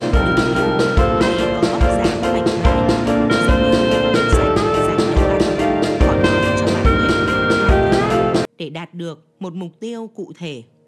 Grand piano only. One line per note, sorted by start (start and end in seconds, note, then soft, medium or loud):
0.13 0.94 F1 medium
0.13 0.94 F2 medium
0.13 0.45 G3 medium
0.13 0.45 D#4 medium
0.13 0.45 F4 medium
0.13 0.20 A4 medium
0.20 0.48 A#4 medium
0.55 0.87 G3 medium
0.55 0.87 D#4 medium
0.55 0.87 F4 medium
0.55 0.62 G4 medium
0.62 0.90 A5 medium
0.97 2.61 G1 medium
0.97 2.61 G2 medium
0.97 1.28 A#3 medium
0.97 1.29 F4 medium
0.97 1.29 A4 medium
0.97 1.29 C5 loud
1.39 1.56 A#3 medium
1.39 1.56 F4 medium
1.39 1.56 A4 medium
1.39 1.56 D5 medium
1.62 1.75 A#3 medium
1.62 1.76 F4 medium
1.62 1.76 A4 medium
1.62 1.76 D5 medium
1.80 2.12 A#3 medium
1.80 2.12 F4 medium
1.80 2.13 A4 medium
1.80 1.87 C5 medium
1.87 2.16 D5 medium
2.22 2.54 A#3 medium
2.22 2.54 F4 medium
2.22 2.54 A4 medium
2.22 2.55 C5 medium
2.64 4.29 A#1 medium
2.64 4.29 A#2 medium
2.64 2.96 A#3 loud
2.64 2.96 D4 medium
2.64 2.96 A4 medium
2.64 2.97 C5 loud
3.05 3.23 A#3 medium
3.05 3.23 D4 medium
3.05 3.24 A4 medium
3.05 3.24 D5 medium
3.29 3.43 A#3 medium
3.29 3.43 D4 medium
3.29 3.44 A4 medium
3.29 3.44 C5 medium
3.48 3.80 A#3 medium
3.48 3.80 D4 medium
3.48 3.80 A4 medium
3.48 3.80 C5 medium
3.90 4.22 A#3 medium
3.90 4.22 D4 medium
3.90 4.22 A4 medium
3.90 4.22 D5 medium
4.32 5.97 A1 medium
4.32 5.97 A2 medium
4.32 4.64 A3 medium
4.32 4.64 D#4 medium
4.32 4.64 G4 medium
4.32 4.39 C#5 medium
4.39 4.67 D5 medium
4.74 4.91 A3 medium
4.74 4.91 D#4 medium
4.74 4.91 G4 medium
4.74 4.92 D5 medium
4.97 5.11 A3 medium
4.97 5.11 D#4 medium
4.97 5.12 G4 soft
4.97 5.12 A4 medium
5.16 5.48 A3 medium
5.16 5.48 D#4 medium
5.16 5.48 G4 medium
5.16 5.23 C5 medium
5.23 5.51 D5 loud
5.58 5.90 A3 medium
5.58 5.90 D#4 medium
5.58 5.90 G4 medium
5.58 5.91 F5 medium
6.00 7.64 G1 medium
6.00 7.64 G2 medium
6.00 6.32 C4 loud
6.00 6.32 D#4 medium
6.00 6.32 A#4 medium
6.00 6.32 D5 loud
6.42 6.59 C4 medium
6.42 6.59 D#4 medium
6.42 6.60 A#4 medium
6.42 6.60 D5 medium
6.65 6.79 C4 medium
6.65 6.79 D#4 medium
6.65 6.79 A#4 medium
6.65 6.80 D#5 medium
6.84 7.16 C4 medium
6.84 6.90 D4 soft
6.84 7.16 A#4 medium
6.84 7.17 C5 medium
6.90 7.19 D#4 medium
7.26 7.58 C4 medium
7.26 7.58 D#4 medium
7.26 7.58 A#4 medium
7.26 7.59 C5 medium
7.68 8.45 F1 medium
7.68 8.45 F2 medium
7.68 7.74 G#3 medium
7.68 8.00 F4 medium
7.68 8.00 G4 medium
7.68 8.00 D#5 medium
7.73 8.02 A3 medium
8.10 8.27 A3 medium
8.10 8.27 F4 medium
8.10 8.27 G4 medium
8.10 8.28 F5 medium
8.34 8.45 A3 medium
8.34 8.45 F4 medium
8.34 8.45 G4 medium
8.34 8.45 D#5 medium